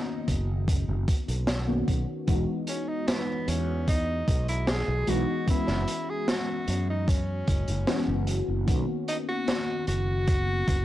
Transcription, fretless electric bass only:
0.28 0.87 F#1 medium
0.88 1.04 F#1 medium
1.28 1.82 B1 medium
1.88 2.04 B1 medium
2.28 2.44 E1 loud
3.48 4.22 E2 medium
4.28 4.82 B1 medium
4.88 5.04 B1 loud
5.08 5.24 B1 medium
5.48 muted fretless electric bass stroke soft
5.68 5.84 F#1 medium
6.68 7.42 F#2 medium
7.48 7.64 F#1 loud
7.68 7.84 F#1 loud
8.08 8.40 F#1 medium
8.48 8.64 F#1 medium
8.68 8.84 B1 loud
9.87 10.62 F#1 medium
10.68 10.84 F#1 loud

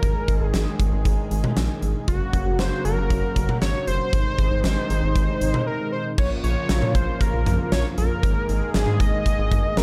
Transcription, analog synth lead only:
0.00 0.46 A#4 medium
0.46 0.76 G#4 medium
2.08 2.61 F#4 medium
2.59 2.84 C5 loud
2.85 3.58 A#4 loud
3.62 3.86 C#5 loud
3.88 5.63 C5 loud
5.67 5.91 A#4 medium
5.92 6.04 C5 medium
6.18 6.30 C#5 medium
6.44 6.97 C#5 loud
6.95 7.22 C5 medium
7.21 7.71 A#4 medium
7.72 7.84 C#5 medium
7.98 8.71 A#4 medium
8.75 9.02 G#4 medium
9.00 9.79 D#5 loud
9.77 9.83 A#4 medium

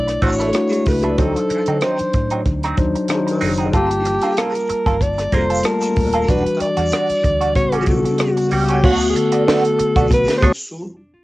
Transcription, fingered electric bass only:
0.00 0.17 B1 medium
0.22 0.51 A1 medium
0.86 1.15 C#2 medium
1.19 1.34 D2 loud
1.51 muted fingered electric bass stroke soft
1.68 1.81 D3 medium
2.00 muted fingered electric bass stroke soft
2.14 2.42 A2 medium
2.46 2.74 D2 medium
2.78 2.93 D#2 medium
3.42 3.70 F#1 medium
3.74 4.17 G1 medium
4.70 muted fingered electric bass stroke soft
4.87 5.28 G1 medium
5.33 5.61 F1 medium
5.97 6.25 D#1 medium
6.29 6.44 E1 medium
6.61 muted fingered electric bass stroke soft
6.78 6.91 E2 medium
7.10 muted fingered electric bass stroke soft
7.24 7.56 D2 medium
7.56 7.84 A1 medium
7.87 8.03 B1 medium
8.52 8.80 C#2 medium
8.84 9.12 D2 loud
9.80 muted fingered electric bass stroke soft
9.96 10.25 B1 medium
10.43 10.53 D2 medium

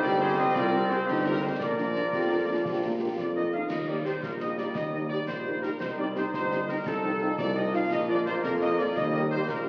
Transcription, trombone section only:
0.00 1.56 G3 loud
0.00 1.61 C4 loud
1.60 3.53 F3 loud
1.60 3.53 A#3 loud
3.70 5.77 G3 medium
3.70 5.76 A#3 medium
5.81 6.82 G3 medium
5.81 7.88 D#4 medium
6.86 8.96 F3 medium
7.91 9.68 A#3 loud
8.96 9.68 G3 loud

